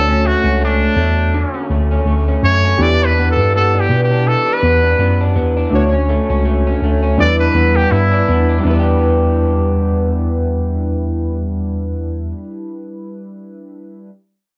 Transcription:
Already playing: tine electric piano D2, synth keys A3 D4 F#4 C#5, trumpet A4
0.08 clean electric guitar C#4
0.25 clean electric guitar A3, trumpet F#4
0.44 tine electric piano C#2, clean electric guitar C#4
0.61 clean electric guitar A3, trumpet D4
0.97 tine electric piano E2, clean electric guitar A3
1.34 clean electric guitar D3
1.54 clean electric guitar C#4
1.70 tine electric piano D2, clean electric guitar A3
1.91 clean electric guitar C#4
2.05 tine electric piano D2, clean electric guitar A3
2.28 clean electric guitar C#4
2.43 tine electric piano F#2, clean electric guitar A3, trumpet C#5
2.65 clean electric guitar C#4
2.77 tine electric piano E2, synth keys D4 E4 G4
2.81 clean electric guitar E3, synth keys B4, trumpet D5
3.02 clean electric guitar D4, trumpet B4
3.19 clean electric guitar B3
3.31 trumpet A4
3.37 tine electric piano G2, clean electric guitar D4
3.56 clean electric guitar B3, trumpet A4
3.75 clean electric guitar D4
3.80 trumpet G4
3.89 tine electric piano B2, clean electric guitar B3
4.04 trumpet G4
4.11 clean electric guitar D4
4.27 clean electric guitar E3, trumpet A4
4.46 clean electric guitar D4
4.53 trumpet B4
4.63 tine electric piano E2, clean electric guitar B3
4.84 clean electric guitar D4
4.99 tine electric piano F#2, clean electric guitar B3
5.21 clean electric guitar D4
5.36 tine electric piano E2, clean electric guitar B3
5.57 clean electric guitar D4
5.70 tine electric piano D2, synth keys A3 D4 F#4
5.75 synth keys C#5
5.93 clean electric guitar C#4
6.09 clean electric guitar A3
6.30 tine electric piano C#2, clean electric guitar C#4
6.45 clean electric guitar A3
6.67 clean electric guitar C#4
6.82 tine electric piano D2, clean electric guitar A3
7.03 clean electric guitar C#4
7.17 tine electric piano E2, clean electric guitar E3, synth keys G3 D4 E4, trumpet D5
7.22 synth keys B4
7.40 clean electric guitar D4, trumpet B4
7.55 tine electric piano E2, clean electric guitar B3
7.76 clean electric guitar D4, trumpet G4
7.91 tine electric piano G2, clean electric guitar B3, trumpet E4
8.11 clean electric guitar D4
8.28 tine electric piano E2, clean electric guitar B3
8.49 clean electric guitar D4
8.59 clean electric guitar E3, synth keys G3
8.63 tine electric piano E2, clean electric guitar B3, synth keys D4 E4
8.70 clean electric guitar D4, synth keys B4
8.79 clean electric guitar G4

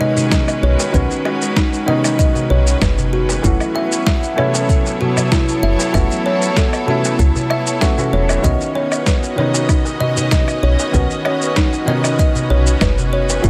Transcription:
Already playing: felt piano D#3 B3 C#4 D#4 F#4, string section D#3 G#3 C#4 F#4 B4
0.00 kalimba D#5, darbuka ka, darbuka dum
0.17 darbuka dum, shaker
0.32 kalimba D#5, kick, snare, shaker
0.48 darbuka ka, low woodblock, shaker
0.63 fm bass B1, kalimba C#5
0.80 darbuka ka, darbuka tek, shaker
0.92 fm bass B1, felt piano D#3 B3 C#4, kalimba B4, kick, shaker
0.96 felt piano F#4
1.11 shaker
1.25 kalimba F#4, darbuka ka, darbuka tek, low woodblock
1.42 shaker
1.57 kalimba D#4, kick, snare, shaker
1.73 darbuka ka, shaker
1.86 felt piano D#3 B3 C#4, kalimba D#5, darbuka dum
1.90 felt piano D#4
2.04 darbuka tek, low woodblock, shaker
2.19 kalimba D#5, kick, shaker
2.35 darbuka dum, shaker
2.50 fm bass B1, kalimba C#5, darbuka ka
2.67 shaker
2.82 fm bass F#1, kalimba B4, kick, snare, low woodblock, shaker
2.98 darbuka dum, shaker
3.13 kalimba F#4, darbuka ka
3.29 darbuka tek, shaker
3.42 fm bass F#1, felt piano E3 A3 C#4, string section F#3, kalimba E4, kick, shaker
3.46 string section B3, felt piano F#4
3.60 low woodblock, shaker
3.75 string section E4, kalimba E5, darbuka ka, darbuka tek
3.92 shaker
4.07 kalimba E5, kick, snare, shaker
4.23 darbuka ka, shaker
4.32 felt piano E3, string section A4 C#5
4.37 felt piano A3 C#4 E4, kalimba C#5, darbuka dum, low woodblock
4.54 darbuka tek, shaker
4.69 kalimba A4, kick, shaker
4.86 darbuka tek, shaker
5.01 kalimba F#4, darbuka ka, darbuka dum
5.17 darbuka dum, low woodblock, shaker
5.32 kalimba E4, kick, snare, shaker
5.49 darbuka ka, shaker
5.63 fm bass F#1, kalimba E5
5.79 darbuka ka, darbuka tek, shaker
5.92 fm bass F#1, felt piano E3 A3 C#4, kalimba E5, kick, low woodblock, shaker
5.96 felt piano F#4
6.11 shaker
6.26 kalimba C#5, darbuka ka, darbuka tek
6.42 shaker
6.57 kalimba A4, kick, snare, shaker
6.73 darbuka ka, low woodblock, shaker
6.86 felt piano E3 A3 C#4, kalimba F#4, darbuka dum
6.90 felt piano E4
7.05 darbuka tek, shaker
7.19 fm bass C#2, kalimba E4, kick, shaker
7.36 darbuka dum, shaker
7.50 kalimba E5, darbuka ka, low woodblock
7.67 darbuka ka, shaker
7.81 felt piano E3 A3 C#4 F#4, kalimba E5, kick, snare, shaker
7.97 felt piano E3 A3 C#4 F#4, darbuka dum, shaker
8.13 fm bass E1, kalimba C#5, darbuka ka
8.29 darbuka tek, low woodblock, shaker
8.42 fm bass B1, felt piano D#3 B3 C#4 F#4, kalimba D#5, kick, shaker
8.53 string section C#4
8.61 shaker
8.75 string section B4, kalimba C#5, darbuka ka, darbuka tek
8.92 low woodblock, shaker
9.01 string section F#4
9.06 kalimba B4, kick, snare, shaker
9.13 string section D#5
9.23 darbuka ka, shaker
9.36 felt piano D#3 B3 C#4, kalimba C#5, darbuka dum
9.40 felt piano D#4
9.54 darbuka tek, shaker
9.69 kalimba D#4, kick, low woodblock, shaker
9.85 darbuka tek, shaker
10.00 kalimba D#5, darbuka ka, darbuka dum
10.17 darbuka dum, shaker
10.31 kalimba D#5, kick, snare, shaker
10.48 darbuka ka, low woodblock, shaker
10.63 fm bass B1, kalimba C#5
10.79 darbuka ka, darbuka tek, shaker
10.92 fm bass B1, felt piano D#3 B3 C#4 F#4, kalimba B4, kick, shaker
11.11 shaker
11.25 kalimba C#5, darbuka ka, darbuka tek, low woodblock
11.42 shaker
11.56 kalimba D#4, kick, snare, shaker
11.73 darbuka ka, shaker
11.86 felt piano D#3 B3 C#4 D#4, kalimba D#5, darbuka dum
12.04 darbuka tek, low woodblock, shaker
12.19 kalimba D#5, kick, shaker
12.35 darbuka dum, shaker
12.50 fm bass B1, kalimba C#5, darbuka ka
12.67 shaker
12.81 fm bass F#1, kalimba B4, kick, snare, low woodblock, shaker
12.98 darbuka dum, shaker
13.13 kalimba C#5, darbuka ka
13.29 darbuka tek, shaker
13.42 fm bass F#1, felt piano E3 A3 C#4, kalimba E4, kick, shaker
13.46 felt piano F#4

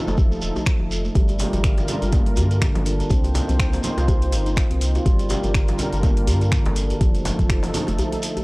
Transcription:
Already playing: analog synth pad F3 D#4 A4
0.07 sub bass F1, handpan A3, djembe slap, shekere
0.18 kick, djembe bass, shekere
0.31 handpan A3, djembe tone, shekere
0.42 sub bass D#1, shekere
0.56 handpan A3, djembe tone, shekere
0.66 finger snap, kick, shekere
0.80 sub bass F1, handpan F3, djembe tone
0.91 shekere
1.05 handpan A3, shekere
1.15 sub bass G1, handpan G3, analog synth pad G3 F4 A#4, kick, closed hi-hat, high conga, djembe bass, shekere
1.28 closed hi-hat, djembe tone, shekere
1.39 handpan G4, open hi-hat, djembe slap, low conga, shekere
1.53 sub bass G1, closed hi-hat, djembe tone, high conga, shekere
1.64 handpan D3, finger snap, kick, closed hi-hat, shekere
1.78 closed hi-hat, djembe slap, djembe tone, high conga, shekere
1.88 handpan D4, open hi-hat, low conga, shekere
2.02 sub bass G1, closed hi-hat, shekere
2.12 handpan A#3, kick, closed hi-hat, djembe tone, low conga, shekere
2.26 closed hi-hat
2.37 sub bass G2, handpan D3, open hi-hat, djembe tone, djembe bass, shekere
2.51 closed hi-hat, shekere
2.61 handpan D3, finger snap, kick, closed hi-hat, djembe tone, shekere
2.75 sub bass G1, closed hi-hat, djembe slap, high conga
2.86 handpan D4, open hi-hat, shekere
3.00 closed hi-hat, djembe tone, shekere
3.10 sub bass C2, analog synth pad A#3 D#4 C5, handpan C4, kick, closed hi-hat, high conga, djembe bass, shekere
3.24 handpan F4, closed hi-hat, djembe tone, shekere
3.35 open hi-hat, djembe slap, low conga, shekere
3.48 sub bass C2, handpan C4, closed hi-hat, djembe tone, high conga, shekere
3.59 finger snap, kick, closed hi-hat, shekere
3.72 handpan C4, open hi-hat, djembe slap, high conga, shekere
3.83 open hi-hat, high conga, djembe tone, low conga, shekere
3.97 sub bass C2, handpan F4, closed hi-hat, djembe slap, shekere
4.08 kick, closed hi-hat, djembe tone, djembe bass, shekere
4.22 handpan F4, closed hi-hat, shekere
4.32 sub bass G1, open hi-hat, djembe tone, shekere
4.46 handpan D#4, closed hi-hat, shekere
4.56 finger snap, kick, closed hi-hat, shekere
4.70 sub bass C2, handpan C4, closed hi-hat, djembe tone
4.81 open hi-hat, shekere
4.95 handpan F4, closed hi-hat, djembe tone, shekere
5.06 sub bass G1, handpan G3, analog synth pad G3 F4 A#4, kick, closed hi-hat, high conga, djembe bass, shekere
5.19 closed hi-hat, djembe tone, shekere
5.29 handpan G4, open hi-hat, djembe slap, low conga, shekere
5.43 sub bass G1, closed hi-hat, high conga, shekere
5.54 handpan D3, finger snap, kick, closed hi-hat, djembe tone, shekere
5.68 closed hi-hat, djembe slap, high conga, shekere
5.78 handpan D4, open hi-hat, djembe tone, low conga, shekere
5.93 sub bass G1, closed hi-hat, shekere
6.03 handpan A#3, kick, closed hi-hat, djembe tone, low conga, shekere
6.17 closed hi-hat
6.27 sub bass G2, handpan D3, open hi-hat, djembe bass, shekere
6.41 closed hi-hat, djembe tone, shekere
6.52 handpan D3, finger snap, kick, closed hi-hat, shekere
6.66 sub bass G1, closed hi-hat, djembe slap, djembe tone, high conga
6.76 handpan D4, open hi-hat, shekere
6.90 closed hi-hat, djembe tone, shekere
7.01 sub bass F1, handpan F3, analog synth pad F3 D#4 A4, kick, closed hi-hat, high conga, djembe bass, shekere
7.14 handpan A3, closed hi-hat, shekere
7.25 open hi-hat, djembe slap, djembe tone, low conga, shekere
7.39 sub bass F1, handpan F3, kick, closed hi-hat, high conga, shekere
7.49 finger snap, kick, closed hi-hat, djembe tone, shekere
7.63 handpan F3, open hi-hat, djembe slap, high conga, shekere
7.74 open hi-hat, djembe tone, high conga, low conga, shekere
7.87 sub bass F1, handpan A3, closed hi-hat, djembe slap, shekere
7.98 closed hi-hat, djembe bass, shekere
8.12 handpan A3, closed hi-hat, djembe tone, shekere
8.22 open hi-hat, shekere
8.36 handpan A3, closed hi-hat, djembe tone, shekere

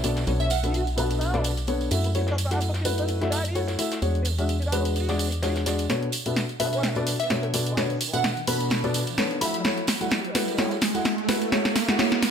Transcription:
Already playing: fm bass B1
0.04 upright piano B2 B3 D4 A4 D5, closed hi-hat, tambourine
0.16 snare, closed hi-hat, tambourine
0.27 fm bass B1, upright piano B2 B3 D4 A4 C#5, closed hi-hat, tambourine
0.40 synth pluck E5, closed hi-hat
0.50 synth pluck F#5, closed hi-hat, tambourine
0.63 upright piano B2 B3 D4 A4 E5, closed hi-hat, tambourine
0.74 closed hi-hat, open hi-hat, tambourine
0.87 closed hi-hat, tambourine
0.97 upright piano B2 B3 D4 A4 B4, closed hi-hat, tambourine
1.11 closed hi-hat, tambourine
1.21 closed hi-hat, tambourine
1.34 upright piano B2 B3 D4 A4 D5, snare, closed hi-hat
1.44 closed hi-hat, tambourine
1.57 closed hi-hat, tambourine
1.67 upright piano B3 D4 A4 C#5, closed hi-hat, tambourine
1.81 closed hi-hat, tambourine
1.91 fm bass F#2, upright piano A3 E4 F#4 E5, closed hi-hat, tambourine
2.04 closed hi-hat, tambourine
2.15 upright piano A3 E4 F#4 C#5, closed hi-hat, tambourine
2.27 snare, closed hi-hat
2.38 closed hi-hat, tambourine
2.51 upright piano A3 E4 F#4 F#5, snare, closed hi-hat, tambourine
2.61 closed hi-hat, tambourine
2.74 snare, closed hi-hat, tambourine
2.85 upright piano A3 E4 F#4 B4, closed hi-hat, tambourine
2.98 closed hi-hat, tambourine
3.08 closed hi-hat, tambourine
3.21 upright piano A3 E4 F#4 E5, snare, closed hi-hat
3.32 closed hi-hat, tambourine
3.45 closed hi-hat, tambourine
3.55 upright piano A3 E4 F#4 C#5, closed hi-hat, tambourine
3.68 snare, closed hi-hat, tambourine
3.79 upright piano A3 E4 F#4 E5, closed hi-hat, tambourine
3.92 snare, closed hi-hat, tambourine
4.02 fm bass E2, upright piano G#3 D4 F#4 C#5, closed hi-hat, tambourine
4.15 closed hi-hat
4.25 closed hi-hat, tambourine
4.38 upright piano G#3 D4 F#4 E5, closed hi-hat, tambourine
4.49 closed hi-hat, open hi-hat, tambourine
4.62 closed hi-hat, tambourine
4.72 upright piano G#3 D4 F#4 B4, closed hi-hat, tambourine
4.85 closed hi-hat, tambourine
4.96 closed hi-hat, tambourine
5.08 upright piano G#3 D4 F#4 D5, snare, closed hi-hat, tambourine
5.19 closed hi-hat, tambourine
5.32 closed hi-hat, tambourine
5.43 upright piano G#3 D4 F#4 C#5, snare, closed hi-hat, tambourine
5.56 snare, closed hi-hat, tambourine
5.66 upright piano G#3 D4 F#4 D5, snare, closed hi-hat, tambourine
5.78 closed hi-hat, tambourine
5.90 upright piano B2 B3 D4 A4 C#5, snare, closed hi-hat, tambourine, riser
6.03 closed hi-hat
6.12 open hi-hat, tambourine
6.26 upright piano B2 B3 D4 A4 E5, closed hi-hat, tambourine
6.36 snare, closed hi-hat, tambourine
6.49 closed hi-hat
6.60 upright piano B2 B3 D4 A4 B4, synth pluck E5, open hi-hat, tambourine
6.73 synth pluck E5, closed hi-hat, tambourine
6.83 snare, closed hi-hat, tambourine
6.95 upright piano B2 B3 D4 A4 D5, closed hi-hat, tambourine
7.07 open hi-hat, tambourine
7.20 synth pluck E5, closed hi-hat, tambourine
7.30 upright piano B2 B3 D4 A4 C#5, snare, closed hi-hat, tambourine
7.43 closed hi-hat
7.54 upright piano B2 B3 D4 A4 D5, open hi-hat, tambourine
7.67 closed hi-hat, tambourine
7.77 upright piano B2 B3 D4 A4 C#5, snare, closed hi-hat, tambourine
7.90 closed hi-hat
8.01 open hi-hat, tambourine
8.13 upright piano B2 B3 D4 A4 E5, synth pluck F#5, closed hi-hat, tambourine
8.24 snare, closed hi-hat, tambourine
8.37 closed hi-hat
8.47 upright piano B2 B3 D4 A4 B4, synth pluck B5, open hi-hat, tambourine
8.60 closed hi-hat, tambourine
8.70 snare, closed hi-hat, tambourine
8.84 upright piano B2 B3 D4 A4 D5, closed hi-hat, tambourine
8.94 open hi-hat, tambourine
9.07 closed hi-hat, tambourine
9.18 upright piano B3 D4 A4 C#5, snare, closed hi-hat, tambourine
9.31 closed hi-hat
9.41 upright piano A3 E4 F#4 E5, synth pluck B5, open hi-hat, tambourine
9.54 closed hi-hat, tambourine
9.64 upright piano A3 E4 F#4 C#5, snare, closed hi-hat, tambourine
9.77 closed hi-hat
9.87 snare, open hi-hat, tambourine
10.01 upright piano A3 E4 F#4 F#5, closed hi-hat, tambourine
10.10 snare, closed hi-hat, tambourine
10.25 closed hi-hat
10.35 upright piano A3 E4 F#4 B4, snare, open hi-hat, tambourine
10.48 closed hi-hat, tambourine
10.58 upright piano A3 E4 F#4 C#5, snare, closed hi-hat, tambourine
10.71 closed hi-hat, tambourine
10.81 snare, open hi-hat, tambourine
10.94 upright piano A3 E4 F#4 F#5, closed hi-hat, tambourine
11.05 snare, closed hi-hat, tambourine
11.18 closed hi-hat
11.28 upright piano A3 E4 F#4 B4, snare, open hi-hat, tambourine
11.41 closed hi-hat, tambourine
11.52 upright piano G#3 E4 F#4 C#5, snare, closed hi-hat, tambourine
11.65 snare, closed hi-hat, tambourine
11.76 snare, open hi-hat, tambourine
11.88 upright piano G#3 E4 F#4 F#5, snare, closed hi-hat, tambourine
11.99 upright piano G#3 E4 F#4 C#5, snare, closed hi-hat, tambourine
12.12 snare, closed hi-hat
12.22 snare, open hi-hat, tambourine

